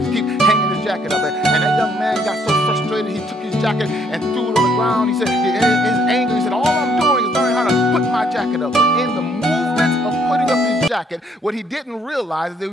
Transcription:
0.04 steel-string acoustic guitar F#3 B3 C#4 F#4
0.39 steel-string acoustic guitar D3 F#3 A3 D4 F#4, mandolin D5
0.74 steel-string acoustic guitar A3 D4 F#4
1.08 steel-string acoustic guitar F#3 A3 D4 F#4, mandolin F#5
1.43 steel-string acoustic guitar D3 F#3 A3 D4 F#4, mandolin F#5
1.78 steel-string acoustic guitar F#3 A3 D4 F#4
2.12 steel-string acoustic guitar A3 D4 F#4, mandolin E5
2.48 steel-string acoustic guitar D3 F#3 A3 D4 F#4, mandolin D5
2.82 steel-string acoustic guitar A3 D4 F#4
3.17 steel-string acoustic guitar F#3 A3 D4 F#4
3.52 steel-string acoustic guitar D3 F#3 A3 D4 F#4
3.86 steel-string acoustic guitar F#3 A3 D4 F#4
4.22 steel-string acoustic guitar A3 D4 F#4
4.56 steel-string acoustic guitar B2 F#3 B3 D4 F#4, mandolin B5
4.90 steel-string acoustic guitar B3 D4 F#4
5.25 steel-string acoustic guitar F#3 B3 D4, mandolin G5
5.59 steel-string acoustic guitar B2 F#3 B3 D4 F#4, mandolin F#5
5.94 steel-string acoustic guitar F#3 B3 D4 F#4
6.28 steel-string acoustic guitar B3 D4 F#4
6.63 steel-string acoustic guitar B2 F#3 B3 D4 F#4, mandolin F#5
6.99 steel-string acoustic guitar B3 D4 F#4, mandolin D5
7.33 steel-string acoustic guitar F#3 B3 D4 F#4, mandolin E5
7.69 steel-string acoustic guitar B2 F#3 B3 D4 F#4, mandolin F#5
8.03 steel-string acoustic guitar F#3 B3 D4 F#4
8.38 steel-string acoustic guitar B3 D4 F#4
8.73 steel-string acoustic guitar E3 B3 D4 G#4, mandolin D5
9.07 steel-string acoustic guitar B3 D4 G#4
9.42 steel-string acoustic guitar E3 B3 D4 G#4, mandolin F#5
9.76 steel-string acoustic guitar E3 B3 D4 G#4, mandolin F#5
10.11 steel-string acoustic guitar E3 B3 D4 G#4
10.46 steel-string acoustic guitar B3 D4 G#4, mandolin E5
10.81 steel-string acoustic guitar E3 B3 D4 G#4, mandolin D5

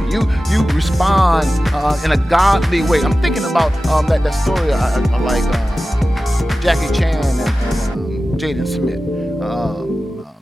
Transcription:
Already playing: sub bass F1, synth stab G#3 C4 C#4 F4 A#4, analog synth pad G#5 C6 C#6
0.11 closed hi-hat
0.21 sub bass D2, synth stab F3 C4 D4 E4 A4, violin section G5, analog synth pad A5 E6, kick, closed hi-hat
0.45 sub bass D2, open hi-hat
0.59 synth stab F3 C4 D4 E4 A4, closed hi-hat, high conga, low conga
0.69 kick, clap, closed hi-hat
0.83 synth stab F3 C4 D4 E4 C5, open hi-hat
0.94 kick, open hi-hat
1.07 sub bass D2, synth stab F3 C4 D4 E4 G4, closed hi-hat
1.18 kick, closed hi-hat
1.32 synth stab F3 C4 D4 E4 A4, high conga
1.41 sub bass A1, synth stab F3 C4 D4 E4 C5, open hi-hat
1.56 closed hi-hat
1.66 kick, clap, closed hi-hat
1.81 closed hi-hat
1.90 open hi-hat, high conga
2.05 sub bass A1, closed hi-hat
2.14 synth stab G3 B3 C4 E4 A4, analog synth pad G5 B5, kick, closed hi-hat
2.39 sub bass A1, open hi-hat
2.53 synth stab G3 B3 C4 E4 A4, closed hi-hat, high conga, low conga
2.63 kick, clap, closed hi-hat
2.77 synth stab G3 B3 C4 E4 B4, open hi-hat
2.87 open hi-hat
3.01 sub bass A1, synth stab G3 B3 C4 E4 G4, closed hi-hat
3.11 kick, closed hi-hat
3.25 synth stab G3 B3 C4 E4 A4, high conga
3.35 synth stab G3 B3 C4 E4 B4, open hi-hat
3.50 closed hi-hat
3.60 sub bass D2, kick, clap, closed hi-hat
3.74 closed hi-hat
3.84 sub bass C2, open hi-hat, high conga
3.98 closed hi-hat
4.08 sub bass G1, synth stab G3 A#3 D4 F4 A4, analog synth pad F5 A5 A#5 D6, kick, closed hi-hat
4.32 sub bass G1, open hi-hat
4.46 synth stab G3 A#3 D4 F4 A4, closed hi-hat, high conga, low conga
4.56 kick, clap, closed hi-hat
4.70 synth stab G3 A#3 D4 F4 A#4, open hi-hat
4.81 kick, open hi-hat
4.95 sub bass G1, synth stab G3 A#3 D4 F4 G4, closed hi-hat
5.05 kick, closed hi-hat
5.19 synth stab G3 A#3 D4 F4 A4, high conga
5.29 sub bass D1, synth stab G3 A#3 D4 F4 A#4, open hi-hat
5.43 closed hi-hat
5.53 kick, clap, closed hi-hat
5.68 closed hi-hat
5.77 analog synth pad G#4 F5 C6 C#6, open hi-hat, high conga
5.92 sub bass A#1, closed hi-hat
6.01 synth stab G#3 C4 C#4 F4 A#4, kick, closed hi-hat
6.16 clap
6.26 sub bass A#1, open hi-hat
6.40 synth stab G#3 C4 C#4 F4 A#4, closed hi-hat, high conga, low conga
6.50 kick, clap, closed hi-hat
6.64 synth stab G#3 C4 C#4 F4 C5, open hi-hat
6.74 open hi-hat, low conga
6.88 sub bass A#1, synth stab G#3 C4 C#4 F4 G#4, closed hi-hat
6.98 kick, closed hi-hat
7.12 synth stab G#3 C4 C#4 F4 A#4, closed hi-hat, high conga
7.22 synth stab G#3 C4 C#4 F4 A#4, kick, open hi-hat, low conga
7.36 synth stab G#3 C4 C#4 F4 C5, open hi-hat
7.47 kick, clap
7.61 synth stab G#3 C4 C#4 F4 A#4, closed hi-hat
7.71 sub bass F1, open hi-hat, high conga
7.85 closed hi-hat
7.95 analog synth pad D3 F3 E4 A4 C5, synth stab F3 C4 D4 E4 A4, vibraphone G4, violin section C6, impact
8.33 synth stab F3 C4 D4 E4 A4, vibraphone A4, high conga, low conga
8.57 synth stab F3 C4 D4 E4 C5
8.82 synth stab F3 C4 D4 E4 G4
8.92 vibraphone D5
9.06 synth stab F3 C4 D4 E4 A4, high conga
9.15 synth stab F3 C4 D4 E4 C5
9.40 vibraphone C5
9.65 high conga
9.79 vibraphone G4
9.88 analog synth pad A2 G4 A4, synth stab G3 B3 C4 E4 A4, vibraphone A4

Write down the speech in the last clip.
You you respond uh, in a godly way. I'm thinking about um, that that story I, I like um, um Jackie Chan and and um, Jaden Smith, um,